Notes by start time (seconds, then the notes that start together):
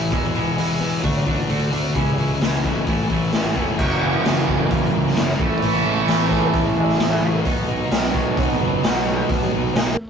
Already playing: A1 A2 E3 A3 C#4 E4
0.12 E1 E2 B2 E3 G#3 B3 E4, kick, open hi-hat
0.34 E2 B2 E3 G#3 B3 E4, open hi-hat
0.56 E1 E2 B2 E3 G#3 B3 E4, open hi-hat
0.80 E2 B2 E3 G#3 B3 E4, open hi-hat
1.03 D2 D3 A3 D4 F#4, kick, open hi-hat
1.26 A1 D3 A3 D4 F#4, kick, open hi-hat
1.49 D2 D3 A3 D4 F#4, open hi-hat
1.72 D2 D3 A3 D4 F#4, open hi-hat
1.94 C#2 C#3 E3 G#3 C#4 E4, kick, open hi-hat
2.17 C#3 E3 G#3 C#4 E4, open hi-hat
2.40 C#2 C#3 E3 G#3 C#4 E4, snare, open hi-hat
2.63 B1 C#3 E3 G#3 C#4 E4, kick, open hi-hat
2.86 A1 A2 E3 A3 C#4 E4, kick, open hi-hat
3.09 A1 A2 E3 A3 C#4 E4, kick, open hi-hat
3.31 A1 A2 E3 A3 C#4 E4, snare, open hi-hat
3.54 F1 A2 E3 A3 C#4 E4, kick, open hi-hat
3.78 F#1 F#2 C#3 E3 F#3 A#3 C#4 F#4, kick, crash
4.01 E4
4.24 F#1 C#4, snare, open hi-hat
4.47 F#1 A#4, kick
4.70 F#1 E4, kick, open hi-hat
4.93 C#2 A#4
5.06 snare
5.16 F#1 E4, snare, open hi-hat
5.38 A1 A2 E3 A3 C#4 E4, kick
5.62 A1 A3, open hi-hat
5.86 A1 E4
6.08 A1 A3, snare, open hi-hat
6.31 G#4, kick
6.54 A1 E4, kick, open hi-hat
6.76 A1 G#4
6.89 snare
6.99 A1 E4, snare, open hi-hat
7.22 A1 C#5
7.44 B1 B2 F#3 B3 D#4 F#4, kick, open hi-hat
7.68 D#4
7.91 B1 B3, snare, open hi-hat
8.14 B1 F#4, kick
8.37 B1 D#4, kick, open hi-hat
8.60 F#1 F#4
8.83 B1 D#4, snare, open hi-hat
9.06 C#5
9.29 B1 B3, kick, open hi-hat
9.52 B1 D#4
9.75 B1 B3, snare, open hi-hat